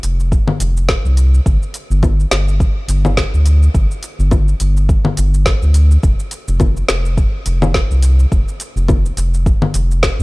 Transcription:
0.03 analog synth bass F1, closed hi-hat, shaker
0.20 shaker
0.32 kick, shaker
0.48 low conga
0.60 analog synth bass F1, closed hi-hat, shaker
0.77 shaker
0.89 kick, snare, shaker
1.05 analog synth bass C2, shaker
1.17 closed hi-hat, shaker
1.34 shaker
1.46 analog synth bass G1, kick, shaker
1.63 shaker
1.74 closed hi-hat, shaker
1.90 analog synth bass G1, shaker
2.03 kick, low conga, shaker
2.20 shaker
2.31 analog synth bass G1, snare, closed hi-hat, shaker
2.48 shaker
2.60 kick, shaker
2.88 analog synth bass G1, closed hi-hat, shaker
3.05 low conga, shaker
3.17 kick, snare, shaker
3.34 analog synth bass D2, shaker
3.46 closed hi-hat, shaker
3.63 shaker
3.75 analog synth bass G1, kick, shaker
3.91 shaker
4.03 closed hi-hat, shaker
4.19 analog synth bass G1, shaker
4.31 kick, low conga, shaker
4.48 shaker
4.60 analog synth bass G1, closed hi-hat, shaker
4.77 shaker
4.89 kick, shaker
5.05 low conga
5.17 analog synth bass G1, closed hi-hat, shaker
5.34 shaker
5.46 kick, snare, shaker
5.62 analog synth bass D2, shaker
5.74 closed hi-hat, shaker
5.91 shaker
6.03 analog synth bass F1, kick, shaker
6.20 shaker
6.31 closed hi-hat, shaker
6.48 analog synth bass F1, shaker
6.60 kick, low conga, shaker
6.77 shaker
6.88 analog synth bass F1, snare, closed hi-hat, shaker
7.05 shaker
7.17 kick, shaker
7.46 analog synth bass F1, closed hi-hat, shaker
7.62 low conga, shaker
7.74 kick, snare, shaker
7.90 analog synth bass C2, shaker
8.02 closed hi-hat, shaker
8.20 shaker
8.32 analog synth bass F1, kick, shaker
8.48 shaker
8.60 closed hi-hat, shaker
8.76 analog synth bass F1, shaker
8.88 kick, low conga, shaker
9.06 shaker
9.17 analog synth bass F1, closed hi-hat, shaker
9.34 shaker
9.46 kick, shaker
9.62 low conga
9.74 analog synth bass F1, closed hi-hat, shaker
9.91 shaker
10.03 kick, snare, shaker

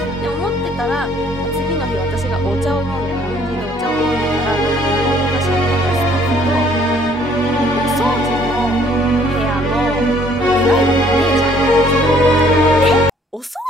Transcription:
0.08 double bass section F#1, cello section F#2, violin section C#4 A#4, viola section A#4
1.05 violin section C#4
1.51 violin section D#4
2.44 violin section C#4
2.89 violin section C#4 D#4
3.12 violin section F#4
3.34 violin section B3 F4
3.58 violin section G#4
3.78 double bass section F#1, viola section A#3 A#4, cello section D#4, violin section F#4 F#5
3.99 violin section A#4
4.20 violin section G#4
4.65 cello section C#4, viola section D#4, violin section D#5
5.07 viola section C#4
5.46 violin section F#4, viola section A#4
5.89 violin section F4
6.30 cello section B3, viola section B3 G#4, violin section D#4
6.72 viola section A#3, cello section A#3
7.14 double bass section F#1, cello section B3, viola section B3 F#4, violin section D4 D5
7.58 viola section A#3, cello section C#4
7.99 cello section B3, viola section F#4, violin section F#5
8.41 cello section A#3
8.82 viola section B3 F#4, cello section B3, violin section D5
9.22 viola section C#4, cello section C#4
9.62 cello section D4, viola section D4 B4, violin section D5
10.01 viola section B3, cello section B3
10.40 double bass section F#1, viola section C#4 A#4, cello section C#4, violin section F#4 F#5
10.63 violin section A#4
10.82 violin section G#4
11.27 violin section D#5
11.64 violin section A#4
11.85 violin section C#5
12.05 viola section D#4 G#4, cello section D#4, violin section B4 C#5
12.46 violin section A#4
12.88 viola section C#4 F#4, cello section C#4

